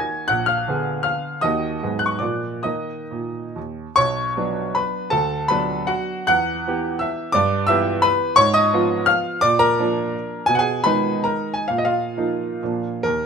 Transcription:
0.00 0.27 D#3 soft
0.00 0.27 A#3 soft
0.00 0.27 F#4 medium
0.00 0.28 G#5 medium
0.00 0.30 G#6 medium
0.28 0.66 A#1 medium
0.28 0.47 F#5 medium
0.28 0.47 F#6 loud
0.46 1.02 F5 medium
0.46 1.01 F6 medium
0.68 1.39 D3 soft
0.68 1.40 B3 soft
0.68 1.40 G#4 medium
1.03 1.39 F5 medium
1.03 1.41 F6 medium
1.41 1.81 D#2 medium
1.41 1.78 D#3 soft
1.41 1.78 A#3 soft
1.41 1.79 F#4 soft
1.41 1.97 D#5 medium
1.41 2.00 D#6 medium
1.83 2.21 G#2 medium
1.83 2.18 F#3 soft
1.83 2.18 B3 soft
1.83 2.18 G#4 soft
1.99 2.07 F#6 medium
2.06 2.20 C#6 medium
2.19 2.63 A#2 soft
2.19 2.60 F3 soft
2.19 2.60 A#3 soft
2.19 2.61 F4 soft
2.19 2.61 D5 soft
2.19 2.63 D6 medium
2.63 2.98 D#3 soft
2.63 3.02 A#3 soft
2.63 3.02 D#4 soft
2.63 3.52 D#5 medium
2.63 3.55 D#6 medium
3.11 3.43 A#2 soft
3.56 3.85 D#2 soft
3.96 4.35 B1 medium
3.96 4.72 C#5 medium
3.96 4.75 C#6 loud
4.37 5.08 F#3 soft
4.37 5.08 B3 soft
4.37 5.08 D4 medium
4.75 5.09 B4 medium
4.75 5.11 B5 medium
5.10 5.49 D2 medium
5.10 5.47 A4 medium
5.10 5.49 A5 medium
5.48 6.25 F#3 medium
5.48 6.25 B3 soft
5.48 6.25 D4 medium
5.48 5.86 B4 medium
5.48 5.88 B5 medium
5.87 6.25 F#4 medium
5.87 6.27 F#5 medium
6.27 6.65 E2 medium
6.27 6.97 F#5 loud
6.27 7.00 F#6 loud
6.67 7.31 E3 medium
6.67 7.31 B3 medium
6.67 7.32 G4 medium
6.99 7.32 E5 medium
6.99 7.33 E6 medium
7.32 7.68 G2 medium
7.32 7.67 D5 medium
7.32 7.68 D6 loud
7.67 8.33 E3 medium
7.67 8.33 B3 medium
7.67 8.34 G4 medium
7.67 8.01 E5 medium
7.67 8.03 E6 loud
8.02 8.34 B4 medium
8.02 8.36 B5 loud
8.36 8.71 G#2 medium
8.36 8.52 C#5 loud
8.36 8.53 C#6 loud
8.54 9.03 D#5 medium
8.54 9.07 D#6 loud
8.73 9.38 F3 medium
8.73 9.38 B3 medium
8.73 9.38 F4 medium
9.06 9.39 F5 medium
9.06 9.40 F6 loud
9.41 9.77 A#2 medium
9.41 9.58 D5 loud
9.41 9.59 D6 loud
9.59 10.45 A#4 medium
9.59 10.48 A#5 loud
9.79 10.45 F3 medium
9.79 10.45 A#3 medium
9.79 10.46 D4 medium
10.46 10.84 B2 medium
10.46 10.54 G#5 loud
10.55 10.61 F#5 medium
10.55 10.84 G#5 loud
10.60 10.83 G#4 medium
10.84 11.64 D#3 medium
10.84 11.64 G#3 medium
10.84 11.64 D#4 medium
10.84 11.22 B4 medium
10.84 11.24 B5 medium
11.24 11.51 A#4 medium
11.24 11.52 A#5 medium
11.54 11.68 G#5 medium
11.68 12.14 A#2 medium
11.68 11.76 F5 medium
11.78 11.86 D#5 medium
11.85 12.79 F4 medium
11.85 12.82 F5 medium
12.17 12.58 F3 soft
12.17 12.58 A#3 soft
12.17 12.58 D#4 soft
12.63 13.02 A#2 soft
12.63 12.99 F3 soft
12.63 13.00 A#3 soft
12.63 13.00 D4 soft
13.03 13.25 D#2 medium
13.03 13.25 A#4 medium

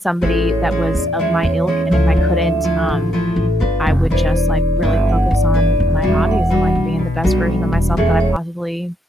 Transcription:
0.21 0.91 A1 medium
0.21 1.16 A2 soft
0.21 0.66 G#3 soft
0.21 0.66 C#4 soft
0.21 0.67 E4 medium
0.27 0.49 A4 medium
0.49 0.93 C#5 medium
0.71 1.02 G#3 medium
0.71 1.02 C#4 soft
0.71 1.02 E4 medium
0.95 1.40 E2 medium
0.95 1.21 D5 medium
1.19 2.14 E3 soft
1.19 1.50 G#3 medium
1.19 1.51 C#4 soft
1.19 1.51 E4 medium
1.19 1.42 E5 medium
1.43 1.88 E2 medium
1.43 2.19 C#5 loud
1.67 1.81 G#3 soft
1.67 1.82 C#4 medium
1.67 1.82 E4 medium
1.91 2.14 C#2 medium
1.91 2.60 F3 medium
1.91 2.60 A3 medium
1.91 2.60 E4 medium
2.16 2.85 D2 medium
2.16 3.10 D3 soft
2.16 2.41 D5 medium
2.42 2.86 E5 medium
2.64 3.08 F3 medium
2.64 3.09 A3 soft
2.64 3.09 E4 medium
2.89 3.33 A1 medium
3.13 3.59 A2 soft
3.13 3.45 F3 medium
3.13 3.45 A3 soft
3.13 3.46 E4 medium
3.36 3.59 A1 medium
3.60 3.84 G1 medium
3.60 3.92 D4 medium
3.60 3.92 F4 medium
3.60 3.92 B4 medium
3.87 4.08 F1 medium
4.10 4.78 E1 medium
4.10 5.04 E3 soft
4.10 4.79 D4 medium
4.10 4.79 E4 medium
4.10 4.79 B4 medium
4.10 4.35 C5 medium
4.36 4.84 D5 loud
4.82 5.27 G1 medium
4.82 5.51 D4 medium
4.82 5.51 E4 medium
4.82 5.51 B4 medium
4.82 5.08 E5 medium
5.06 6.00 E3 medium
5.06 5.32 F#5 loud
5.31 5.76 G1 medium
5.31 6.07 D5 medium
5.54 5.99 D4 medium
5.54 5.99 E4 soft
5.54 5.99 B4 medium
5.80 6.02 E1 medium
6.02 6.72 E1 medium
6.02 6.97 E3 medium
6.02 6.34 G3 medium
6.02 6.34 D4 soft
6.02 6.34 F#4 medium
6.08 6.30 E5 medium
6.31 6.74 F#5 medium
6.50 6.99 G3 medium
6.50 6.99 D4 soft
6.50 6.99 F#4 medium
6.75 7.20 B1 medium
6.99 7.94 B2 soft
7.24 7.69 B1 medium
7.24 7.93 G3 medium
7.24 7.93 D4 medium
7.24 7.93 F#4 medium
7.72 7.95 E1 medium
7.97 8.36 E1 medium
7.97 8.36 E3 medium
7.97 8.28 A3 medium
7.97 8.28 C#4 medium
7.97 8.28 G#4 medium
7.97 8.20 E5 loud
8.20 8.36 C#5 loud

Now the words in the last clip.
somebody that was of my ilk and if i couldn't um i would just like really focus on my hobbies and like being the best version of myself that i possibly